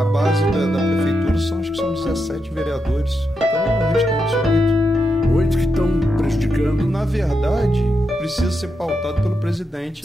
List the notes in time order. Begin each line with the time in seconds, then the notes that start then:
Already playing: G#2 B2 D4 B4
0.19 D4
0.25 G4
0.47 F#2 G#3
0.52 E4
0.78 E4
0.99 D4
1.27 E2 A3
1.78 C#5
2.06 D2 C#4
2.57 C#5
2.85 C#2 E3
3.36 G4, muted upright bass stroke
3.41 E5
3.55 B4
3.65 A1 C#4 E5
3.80 B4
3.94 A#4
4.07 A4
4.19 G4
4.33 B4
4.44 G#1 E3 E4
4.95 D4
5.23 E1 G#3
5.74 D4
6.02 G#1 B2
6.50 D4
6.79 C2 G#3
7.30 G#4
7.57 B1 G#2
8.09 D5, muted upright bass stroke
8.38 E2 B3
8.88 D5
9.16 G#2